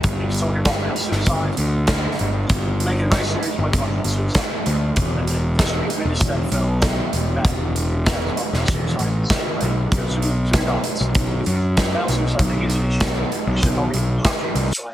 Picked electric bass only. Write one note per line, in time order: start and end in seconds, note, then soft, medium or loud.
0.04 0.87 G1 medium
1.12 1.24 G1 medium
1.26 1.51 G1 medium
1.58 2.06 D2 medium
2.20 2.44 G1 medium
2.50 3.34 G1 medium
3.58 3.70 G1 medium
3.74 3.98 G1 medium
4.04 4.29 G1 medium
4.66 4.90 D2 medium
4.96 5.80 E1 loud
6.05 6.17 E1 medium
6.21 6.45 E1 medium
6.52 7.00 B1 medium
7.13 7.37 E1 medium
7.44 8.28 E1 medium
8.53 8.65 E1 medium
8.68 8.92 E1 medium
8.99 9.23 A1 medium
9.62 9.86 B1 medium
9.92 10.76 B1 loud
11.00 11.12 B1 medium
11.15 11.39 B1 medium
11.46 11.94 F#2 medium
12.08 12.32 B1 medium
12.39 13.23 B1 medium
13.47 13.59 B1 medium
13.63 13.87 B1 medium
13.94 14.18 B1 medium
14.55 14.73 C2 medium